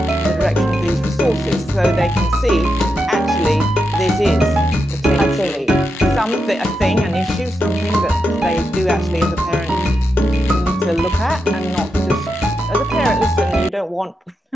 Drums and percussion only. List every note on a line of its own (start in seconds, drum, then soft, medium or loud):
0.09 high conga soft
0.09 claves medium
0.25 cowbell medium
0.25 high conga loud
0.25 short guiro medium
0.41 cowbell medium
0.41 high conga soft
0.41 short guiro medium
0.56 cowbell medium
0.56 high conga soft
0.56 long guiro medium
0.73 high conga soft
0.73 claves medium
0.88 cowbell medium
0.88 high conga soft
0.88 short guiro medium
1.04 cowbell medium
1.04 high conga medium
1.04 short guiro medium
1.19 cowbell loud
1.19 high conga soft
1.19 long guiro medium
1.19 claves medium
1.37 high conga soft
1.52 cowbell medium
1.52 high conga loud
1.52 short guiro medium
1.68 cowbell medium
1.68 high conga soft
1.68 short guiro medium
1.83 cowbell loud
1.83 high conga soft
1.83 low conga medium
1.83 long guiro medium
1.83 claves medium
2.00 high conga soft
2.00 low conga medium
2.16 cowbell medium
2.16 high conga medium
2.16 short guiro medium
2.16 claves medium
2.33 high conga soft
2.33 short guiro medium
2.48 cowbell loud
2.48 high conga soft
2.48 long guiro medium
2.64 high conga soft
2.64 claves medium
2.80 cowbell medium
2.80 high conga loud
2.80 short guiro medium
2.96 cowbell medium
2.96 high conga soft
2.96 short guiro medium
3.12 cowbell loud
3.12 high conga soft
3.12 long guiro medium
3.28 high conga soft
3.28 claves medium
3.44 cowbell medium
3.44 high conga soft
3.44 short guiro medium
3.60 cowbell medium
3.60 high conga medium
3.60 short guiro medium
3.76 cowbell loud
3.76 high conga soft
3.76 long guiro medium
3.76 claves medium
3.93 high conga soft
4.09 cowbell medium
4.09 high conga loud
4.09 short guiro medium
4.25 cowbell medium
4.25 high conga soft
4.25 short guiro medium
4.40 cowbell medium
4.40 high conga soft
4.40 low conga loud
4.40 long guiro medium
4.40 claves medium
4.57 high conga soft
4.72 cowbell medium
4.72 high conga medium
4.72 short guiro medium
4.72 claves medium
4.89 high conga soft
4.89 short guiro medium
5.04 cowbell loud
5.04 high conga loud
5.04 long guiro loud
5.04 claves loud
5.21 cowbell medium
5.21 high conga medium
5.21 long guiro loud
5.21 claves medium
5.68 cowbell medium
5.68 high conga loud
5.68 long guiro loud
5.68 claves loud
6.00 cowbell loud
6.00 high conga loud
6.00 long guiro loud
6.00 claves loud
6.32 cowbell loud
6.32 high conga soft
6.32 long guiro medium
6.32 claves medium
6.49 high conga soft
6.65 cowbell medium
6.65 high conga loud
6.65 short guiro medium
6.81 cowbell medium
6.81 high conga soft
6.81 short guiro medium
6.97 cowbell loud
6.97 high conga soft
6.97 low conga medium
6.97 long guiro medium
6.97 claves medium
7.13 high conga soft
7.29 cowbell medium
7.29 high conga medium
7.29 short guiro medium
7.29 claves medium
7.45 high conga soft
7.45 short guiro medium
7.61 cowbell loud
7.61 high conga soft
7.61 long guiro medium
7.77 high conga soft
7.77 claves medium
7.93 cowbell medium
7.93 high conga loud
7.93 short guiro medium
8.09 cowbell medium
8.09 high conga soft
8.09 short guiro medium
8.24 cowbell medium
8.24 high conga soft
8.24 long guiro medium
8.42 high conga soft
8.42 claves medium
8.58 cowbell medium
8.58 high conga soft
8.58 short guiro medium
8.73 cowbell medium
8.73 high conga medium
8.73 short guiro medium
8.89 cowbell loud
8.89 high conga soft
8.89 long guiro medium
8.89 claves medium
9.06 high conga soft
9.22 cowbell medium
9.22 high conga loud
9.22 short guiro medium
9.37 cowbell medium
9.37 high conga soft
9.37 short guiro medium
9.53 cowbell medium
9.53 high conga soft
9.53 low conga medium
9.53 long guiro medium
9.53 claves medium
9.70 high conga soft
9.85 cowbell medium
9.85 high conga medium
9.85 short guiro medium
9.85 claves medium
10.01 high conga soft
10.01 short guiro medium
10.17 cowbell loud
10.17 high conga soft
10.17 long guiro medium
10.33 high conga soft
10.33 claves medium
10.49 cowbell medium
10.49 high conga loud
10.49 short guiro medium
10.66 cowbell medium
10.66 high conga soft
10.66 short guiro medium
10.82 cowbell loud
10.82 high conga soft
10.82 long guiro medium
10.98 high conga soft
10.98 claves medium
11.14 cowbell medium
11.14 high conga soft
11.14 short guiro medium
11.30 cowbell medium
11.30 high conga medium
11.30 short guiro medium
11.46 cowbell loud
11.46 high conga soft
11.46 long guiro medium
11.46 claves medium
11.62 high conga soft
11.78 cowbell medium
11.78 high conga loud
11.78 short guiro medium
11.94 cowbell medium
11.94 high conga soft
11.94 short guiro medium
12.10 cowbell loud
12.10 high conga soft
12.10 low conga medium
12.10 long guiro medium
12.10 claves medium
12.26 high conga soft
12.42 cowbell medium
12.42 high conga medium
12.42 short guiro medium
12.42 claves medium
12.58 high conga soft
12.58 short guiro medium
12.74 cowbell loud
12.74 high conga soft
12.74 long guiro medium
12.90 high conga soft
12.90 claves medium
13.06 cowbell medium
13.06 high conga loud
13.06 short guiro medium
13.22 cowbell medium
13.22 high conga soft
13.22 short guiro medium
13.38 cowbell loud
13.38 high conga soft
13.38 long guiro medium
13.54 high conga soft
13.54 claves medium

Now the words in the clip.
the direction of these resources so they can see actually this is potentially mm. something, a thing, an issue, something that they do actually as a parent need to look at and not just as a parent listen you don't want